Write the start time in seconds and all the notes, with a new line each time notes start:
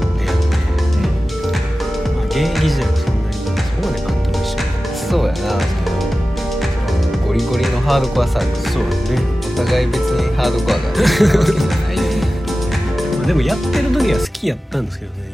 Already playing: A1 D3 F3 A3 D5
0.02 C4 E4 F4 A4, kick, closed hi-hat, mid tom
0.27 D2 C4 E4 F4 A4, clap, open hi-hat
0.42 closed hi-hat
0.53 kick, clap, closed hi-hat
0.67 C4 E4 F4 A4
0.78 cross-stick, open hi-hat
0.93 closed hi-hat
1.03 G1 G3 A#3 D4 G4 A#4 G5, kick, closed hi-hat
1.29 A4, open hi-hat
1.43 A#3 D4 G4 A#4, closed hi-hat, mid tom
1.54 A#4, kick, clap, closed hi-hat
1.80 D1 A#3 D4 G4 A4 A#4, cross-stick, open hi-hat
1.94 closed hi-hat
2.05 A#3 D4 G4 A#4, kick, closed hi-hat
2.30 A#3 D4 G4 A#4, open hi-hat
2.45 closed hi-hat
2.56 kick, clap, closed hi-hat, mid tom
2.70 A#3 D4 G4 A#4
2.81 D2 A4, cross-stick, mid tom, open hi-hat
2.96 G4, closed hi-hat
3.07 G1 A#3 D4 G4 A#4, kick, closed hi-hat
3.32 open hi-hat
3.46 A#3 D4 G4 A#4, closed hi-hat, mid tom
3.58 kick, clap, closed hi-hat
3.83 D1 A#3 D4 G4 A#4, open hi-hat
3.97 closed hi-hat
4.09 A#3 D4 G4 A#4, kick, closed hi-hat, mid tom
4.34 A#3 D4 G4 A#4, open hi-hat
4.48 closed hi-hat
4.59 kick, clap, closed hi-hat
4.74 A#3 D4 G4 A#4
4.85 cross-stick, open hi-hat
4.99 closed hi-hat
5.10 G1 A#3 D4 G4 A#4, kick, closed hi-hat
5.36 F4, open hi-hat
5.50 A#3 D4 G4 A#4, closed hi-hat, mid tom
5.61 G4, kick, clap, closed hi-hat
5.86 D1 A#3 D4 G4 A#4, cross-stick, open hi-hat
6.01 closed hi-hat
6.12 A#3 D4 G4 A#4, kick, closed hi-hat
6.37 A#3 D4 G4 A#4, open hi-hat
6.52 closed hi-hat
6.63 kick, clap, closed hi-hat, mid tom
6.77 A#3 D4 G4 A#4
6.88 D2, cross-stick, mid tom, open hi-hat
7.03 closed hi-hat
7.14 G1 A#3 D4 G4 A#4, kick, closed hi-hat
7.39 open hi-hat
7.53 A#3 D4 G4 A#4, closed hi-hat, mid tom
7.64 kick, clap, closed hi-hat
7.90 D1 A#3 D4 G4 A#4, open hi-hat
8.04 closed hi-hat
8.15 A#3 D4 G4 A#4, kick, closed hi-hat, mid tom
8.41 A#1 A#3 D4 G4 A#4, kick, clap, open hi-hat
8.55 closed hi-hat
8.66 D1 F4, kick, clap, closed hi-hat
8.80 A#3 D4 G4 A#4, cross-stick
8.91 cross-stick, mid tom, open hi-hat
9.06 G1, closed hi-hat
9.17 D2 D3 F3 A3 C4 E4 F4 G4 A4 D5, kick, closed hi-hat, shaker
9.31 low bongo
9.42 F4, open hi-hat, shaker
9.57 C4 E4 F4 A4, closed hi-hat, mid tom, low bongo, shaker
9.68 kick, clap, closed hi-hat, shaker
9.83 low bongo
9.93 A1 C4 E4 F4 A4, cross-stick, open hi-hat, high bongo, shaker
10.08 closed hi-hat, shaker
10.19 C4 E4 F4 A4, kick, closed hi-hat, low bongo, shaker
10.33 F4
10.44 C4 E4 F4 A4, open hi-hat, high bongo, low bongo, shaker
10.58 closed hi-hat, shaker
10.70 G4, kick, clap, closed hi-hat, mid tom, low bongo, shaker
10.84 C4 E4 F4 A4
10.95 A1, cross-stick, mid tom, open hi-hat, shaker
11.09 A4, closed hi-hat, high bongo, low bongo, shaker
11.20 D2 C4 E4 F4 A4, kick, closed hi-hat, shaker
11.34 low bongo
11.46 open hi-hat, shaker
11.60 C4 E4 F4 A4, closed hi-hat, mid tom, high bongo, low bongo, shaker
11.71 kick, clap, closed hi-hat, shaker
11.97 A1 C4 E4 F4 A4, open hi-hat, high bongo, low bongo, shaker
12.11 closed hi-hat, shaker
12.22 C4 E4 F4 A4, kick, closed hi-hat, mid tom, low bongo, shaker
12.47 C4 E4 F4 A4, open hi-hat, low bongo, shaker
12.62 closed hi-hat, shaker
12.73 F4, kick, clap, closed hi-hat, shaker
12.87 C4 D4 F4 A4, low bongo
12.98 cross-stick, open hi-hat, shaker
13.12 closed hi-hat, high bongo, low bongo, shaker
13.24 D2 C4 D4 E4 F4 G4 A4, kick, closed hi-hat, shaker
13.39 low bongo
13.49 F4, open hi-hat, shaker
13.63 C4 E4 F4 A4, closed hi-hat, mid tom, shaker
13.74 kick, clap, closed hi-hat, low bongo, shaker
14.00 A1 C4 E4 F4 A4, cross-stick, open hi-hat, high bongo, low bongo, shaker
14.13 closed hi-hat, shaker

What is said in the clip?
出会って、うんまあ現役時代はそんなにそこまでバンドも一緒にやってそうやなもうんですけど。しかもゴリゴリのハードコアサークルそうだね。お互い別にハードコアが好きなわけじゃないのに。まあ、でもやってる時は好きやったんですけどね。